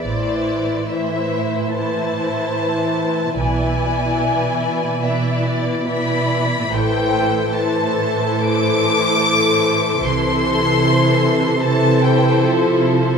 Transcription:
<<
  \new Staff \with { instrumentName = "Violin section" } { \time 4/4 \key a \minor \tempo 4 = 74 d''4 e''4 a''2 | gis''2 e''8 d''8 b''4 | g''4 a''4 d'''2 | c'''2 a''8 g''8 r4 | }
  \new Staff \with { instrumentName = "Violin section" } { \time 4/4 \key a \minor <e' c''>4 <e' c''>4 <e' c''>2 | <e' d''>2 <e' d''>4 <e' d''>4 | <a' c''>4 <a' c''>2. | <a' c''>2 <a' c''>2 | }
  \new Staff \with { instrumentName = "Viola section" } { \clef bass \time 4/4 \key a \minor << { e'4 e'4 e'2 | e'2 e'4 e'4 | e'4 e'2. | e'2 e'2 | } \\ { e4 e4 e2 | e2 e4 e4 | e4 e2. | e2 e4 f4 | } >> }
  \new Staff \with { instrumentName = "Cello section" } { \clef bass \time 4/4 \key a \minor a,1 | b,1 | a,1 | c1 | }
  \new Staff \with { instrumentName = "Double bass section" } { \clef bass \time 4/4 \key a \minor a,,4 r2. | b,,4 r2. | a,,4 r2. | c,4 r2. | }
>>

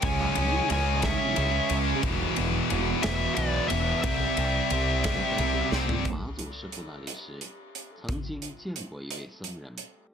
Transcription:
<<
  \new Staff \with { instrumentName = "Lead electric guitar" } { \time 6/8 \key c \lydian \tempo 4. = 59 gis''4 gis''8 e''4 r8 | r4. e''8 d''8 e''8 | e''2~ e''8 r8 | r2. |
r2. | }
  \new Staff \with { instrumentName = "Distorted electric guitar" } { \clef bass \time 6/8 \key c \lydian <cis gis cis'>8 <cis gis cis'>8 <cis gis cis'>8 <cis gis cis'>8 <cis gis cis'>8 <cis gis cis'>8 | <e, b, e>8 <e, b, e>8 <e, b, e>8 <e, b, e>8 <e, b, e>8 <e, b, e>8 | <c g c'>8 <c g c'>8 <c g c'>8 <c g c'>8 <c g c'>8 <c g c'>8 | r2. |
r2. | }
  \new Staff \with { instrumentName = "Distorted electric guitar" } { \clef bass \time 6/8 \key c \lydian <cis gis cis'>8 <cis gis cis'>8 <cis gis cis'>8 <cis gis cis'>8 <cis gis cis'>8 <cis gis cis'>8 | <e, b, e>8 <e, b, e>8 <e, b, e>8 <e, b, e>8 <e, b, e>8 <e, b, e>8 | <c g c'>8 <c g c'>8 <c g c'>8 <c g c'>8 <c g c'>8 <c g c'>8 | r2. |
r2. | }
  \new Staff \with { instrumentName = "Picked electric bass" } { \clef bass \time 6/8 \key c \lydian cis,8 cis,8 cis,4 cis,8 cis,8 | e,,8 e,,8 e,,8 e,,8 b,,8 e,,8 | c,8 c,8 c,4 c,8 c,8 | r2. |
r2. | }
  \new DrumStaff \with { instrumentName = "Drums" } \drummode { \time 6/8 <bd cymr>8 cymr8 cymr8 <bd cymr sn>8 cymr8 cymr8 | <bd cymr>8 cymr8 cymr8 <cymr sn>8 cymr8 cymr8 | <bd cymr>8 cymr8 cymr8 <bd cymr sn>8 cymr8 sn16 tomfh16 | <hh bd>8 hh8 hh8 hh8 hh8 hh8 |
<hh bd>8 hh8 hh8 hh8 hh8 hh8 | }
>>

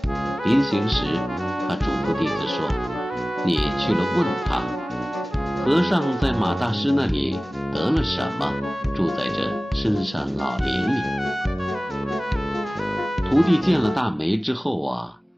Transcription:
<<
  \new Staff \with { instrumentName = "Trumpet" } { \time 2/4 \key fis \minor \tempo 4 = 137 gis'8. b'8. a'8 | gis'16 fis'8 eis'16 fis'8. r16 | gis'8 b'16 cis''16 d''16 cis''16 b'8 | a'16 gis'16 a'8 b'8. r16 |
gis'8. b'8. a'8 | gis'16 fis'8 eis'16 fis'8. r16 | gis'8. b'8~ b'32 b'32 a'8 | fis'4. r8 |
r8 fis'8 eis'8 fis'8 | a'4 b'8 cis''8 | cis''2~ | cis''8 r4 eis''8 |
\tuplet 3/2 { fis''4 gis''8~ gis''8 fis''4 } | \tuplet 3/2 { d''8 cis''8 b'8 a'8 cis''8 b'8 } | \tuplet 3/2 { a'4 gis'8 } b'4 | \tuplet 3/2 { a'8 gis'8 fis'8 gis'8 a'4 } | }
  \new Staff \with { instrumentName = "Flugelhorn" } { \time 2/4 \key fis \minor eis'8. gis'8. fis'8 | d'16 d'8 cis'16 d'8. r16 | eis'8 gis'16 a'16 gis'16 a'16 gis'8 | fis'16 eis'16 fis'8 fis'8. r16 |
eis'8. gis'8. fis'8 | d'16 d'8 cis'16 d'8. r16 | eis'8. gis'8~ gis'32 gis'32 fis'8 | cis'4. r8 |
r2 | r2 | r2 | r2 |
r2 | r2 | r2 | r2 | }
  \new Staff \with { instrumentName = "Trombone" } { \time 2/4 \key fis \minor r8 cis'8 r8 cis'8 | r8 d'8 r8 d'8 | r8 cis'8 r8 cis'8 | r8 d'8 r8 d'8 |
r8 cis'8 r8 cis'8 | r8 d'8 r8 d'8 | r8 cis'8 r8 cis'8 | r8 cis'8 r8 cis'8 |
r8 cis'8 r8 cis'8 | r8 cis'8 r8 cis'8 | r8 eis'8 r8 eis'8 | r8 eis'8 r8 eis'8 |
r8 fis'8 r8 fis'8 | r8 fis'8 r8 fis'8 | r8 eis'8 r8 eis'8 | r8 fis'8 r8 fis'8 | }
  \new Staff \with { instrumentName = "Euphonium" } { \clef bass \time 2/4 \key fis \minor r8 eis8 r8 eis8 | r8 fis8 r8 fis8 | r8 eis8 r8 eis8 | r8 fis8 r8 fis8 |
r8 eis8 r8 eis8 | r8 fis8 r8 fis8 | r8 eis8 r8 eis8 | r8 a8 r8 a8 |
r8 a8 r8 a8 | r8 a8 r8 a8 | r8 gis8 r8 gis8 | r8 gis8 r8 gis8 |
r8 a8 r8 a8 | r8 a8 r8 a8 | r8 gis8 r8 gis8 | r8 a8 r8 a8 | }
  \new Staff \with { instrumentName = "Tuba" } { \clef bass \time 2/4 \key fis \minor cis,4 cis,8 r8 | b,,4 fis,8 r8 | cis,4 gis,,8 r8 | b,,4 b,,8 r8 |
cis,4 fis,8 r8 | b,,4 b,,8 r8 | cis,4 eis,8 r8 | fis,4 gis,8 fis,8 |
fis,4 cis,4 | fis,4 cis,4 | cis,4 gis,,4 | cis,4 cis,4 |
fis,4 cis,4 | fis,4 cis,4 | cis,4 gis,,4 | fis,4 cis,4 | }
  \new DrumStaff \with { instrumentName = "Drums" } \drummode { \time 2/4 bd16 sn16 sn8 sn16 sn16 sn16 sn16 | bd16 sn16 sn8 sn16 sn16 sn16 sn16 | bd16 sn16 sn8 sn16 sn16 sn16 sn16 | bd16 sn8. sn8 sn8 |
bd16 sn16 sn8 sn16 sn8 sn16 | bd16 sn16 sn8 sn16 sn16 sn16 sn16 | bd16 sn16 sn8 sn16 sn16 sn16 sn16 | bd16 sn16 sn16 sn16 sn16 sn16 sn16 sn16 |
bd8 sn16 sn16 sn8 sn8 | bd8 sn16 sn16 sn4 | bd8 sn16 sn16 sn4 | bd16 sn16 sn16 sn16 sn16 sn16 sn16 sn16 |
bd8 sn16 sn16 sn8 sn8 | bd8 sn8 sn8 sn8 | bd8 sn16 sn16 sn4 | bd16 sn16 sn16 sn16 sn16 sn16 sn8 | }
>>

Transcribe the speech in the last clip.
临行时，他嘱咐弟子说：“你去了问他，和尚在马大师那里得了什么，住在这深山老林里。”徒弟见了大梅之后啊，